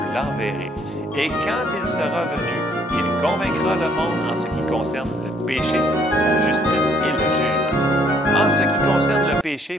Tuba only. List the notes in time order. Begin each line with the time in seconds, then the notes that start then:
Already playing: G#1
0.22 C#2
0.76 G#1
1.29 D#2
1.83 A#1
2.36 A#1
2.90 F2
3.44 D#2
3.97 A#1
4.51 D#2
5.04 A#1
5.57 D#2
6.11 D#2
6.64 D#2
7.18 D#2
7.71 C#2
8.25 G#1
8.78 C#2
9.32 G#1